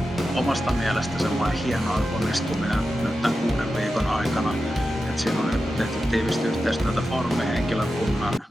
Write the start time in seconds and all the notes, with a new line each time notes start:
Already playing: F1 F2 C3 F3 G#3 C4 F4 G#4 F5
0.17 F1 F2 C3 F3 F4, snare, crash
0.42 F1 C3 F3 G#5, crash
0.68 F1 F2 C3 F3 G#3 C4 F4, kick, crash
0.94 F1, crash
1.07 snare
1.19 F2 C3 F3 G#4, snare, crash
1.44 F1 C3 F3 G#3 C4 F4 C5, kick, crash
1.70 F1 F2 C3 F3 A#4, crash
1.96 F1 G#4 C5, kick, crash
2.21 F2 C3 F3 F4, snare, crash
2.47 F1 C3 F3, crash
2.72 D#2 D#3 A#3 C#4 D#4 G4 C#5, kick, crash
2.98 D#2, crash
3.23 D#3 A#3 D#4 A#4, snare, crash
3.48 D#3 A#3 C#4 D#4 G4 C#5, kick, crash
3.73 D#3 A#3 D#4 C5 D#5, crash
3.99 D#2 A#4, kick, crash
4.24 D#2 D#3 A#3 D#4 G4, snare, crash
4.50 D#2 A#3 D#4 G5, crash
4.75 D#2 D#3 A#3 C#4 D#4 G4, kick, crash
5.01 D#2, crash
5.26 D#3 A#3 D#4 A#4, snare, crash
5.51 D#2 D#3 A#3 C#4 D#4 G4 C#5, kick, crash
5.76 D#2 D#3 A#3 D#4 C5, crash
6.03 D#2 A#4, kick, crash
6.28 D#3 A#3 D#4 G4, snare, crash
6.53 D#2 A#3 D#4, crash
6.79 F1 F2 C3 F3 G#3 C4 F4 C5, kick, crash
7.04 F1, crash
7.30 F2 C3 F3 G#4 D#5, snare, crash
7.54 C3 F3 G#3 C4 F4 C5, kick, crash
7.81 F2 C3 F3 G#4 A#4, crash
8.07 F1 G#4, kick, crash
8.32 F1 F2 C3 F3 F4, snare, crash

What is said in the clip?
omasta mielestä semmoinen hienoin onnistuminen nyt tämän kuuden viikon aikana. Et siinä on tehty tiivistä yhteistyötä foorumihenkilökunnan,